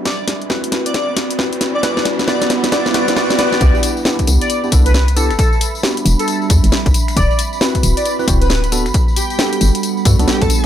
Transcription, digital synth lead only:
X:1
M:4/4
L:1/16
Q:"Swing 16ths" 1/4=135
K:G
V:1 name="Digital synth lead"
d z6 d d z6 d | d z3 d z3 d z d z d z d z | d z6 d z3 B B z A z | A A z4 z A A z6 z |
d z6 d z3 B B z3 | z2 G G G G z6 G A3 |]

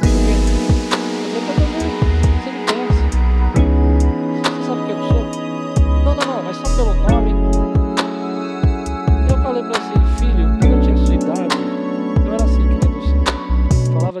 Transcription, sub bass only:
X:1
M:4/4
L:1/16
Q:1/4=68
K:G#phr
V:1 name="Sub bass" clef=bass
G,,,3 z4 z D,, D,,2 z2 C,, B,,,2 | C,,3 z6 z C,,2 z2 E,,,2 | F,,,3 z4 z C,, C,,2 z2 B,,, A,,,2 | B,,,3 z4 z B,,,2 C,, C,, B,,, B,,, B,,2 |]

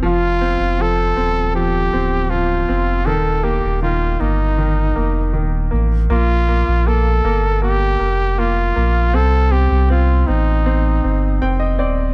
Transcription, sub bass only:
X:1
M:4/4
L:1/16
Q:1/4=79
K:Fmix
V:1 name="Sub bass" clef=bass
F,,,3 F,,,3 E,,,4 D,,,4 F,,,2 | E,,,3 E,,,3 G,,,4 F,,,2 E,,,2 A,,,2 | B,,,3 B,,,3 G,,,4 F,,,4 B,,,2 | C,,3 C,,3 A,,,4 G,,,2 F,,,2 E,,,2 |]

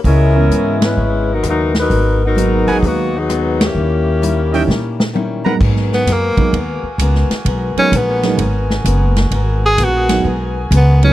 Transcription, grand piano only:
X:1
M:4/4
L:1/8
Q:"Swing" 1/4=129
K:G#m
V:1 name="Grand piano"
z [E,G,B,Cd]3 z4 | z2 [F,G,A,B,D]3 z3 | z3 [E,=G,A,CD] z3 [F,^G,A,B,D]- | [F,G,A,B,D]2 z [F,G,A,B,D] z4 |
z [F,G,A,B,D] z [F,G,A,B,D] z4 | z3 [F,G,A,B,D] z3 [F,G,A,B,D] |]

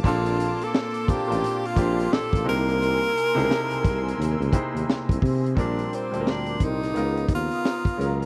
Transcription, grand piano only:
X:1
M:4/4
L:1/16
Q:"Swing 16ths" 1/4=87
K:Cdor
V:1 name="Grand piano"
[B,,B,CDA]4- [B,,B,CDA] z [B,,B,CDA] [B,,B,CDF]3 [B,,B,CDG]4 [C,C^D=E^GB]2- | [C,C^D=E^GB]2 z [C,CDEGAB]6 z [C,CDEGc]4- [C,CDEGc] z | [B,,G,CDB]3 [B,,G,CABd]4- [B,,G,CABd] [_D,_CEFB]4- [D,CEFB] z [D,_G,_DF_AB]2 |]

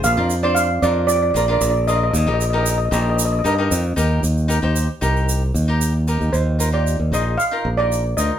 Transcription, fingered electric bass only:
X:1
M:4/4
L:1/16
Q:1/4=114
K:Eb
V:1 name="Fingered electric bass" clef=bass
B,,, F,,4- F,, F,,4 B,,,2 B,,,4 | E,, B,,,4- B,,, B,,,4 G,,2 F,,2 E,,2 | E,,3 E,,2 z C,,4 E,,4- E,, E,, | E,,4- E,, E,, B,,,2 z2 B,,,4 D,, z |]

